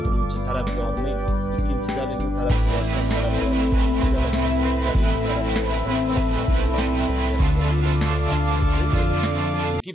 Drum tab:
CC |--------|x-------|--------|--------|
RD |--------|xxxxxxxx|xxxxxxxx|xxxxxxxx|
HH |xxxxxxxx|--------|--------|--------|
TB |--------|--x---x-|--x---x-|--x---x-|
SD |--o---o-|--o---o-|--o---o-|--o---o-|
BD |o---oo--|o---oo--|o---oo--|o---oo--|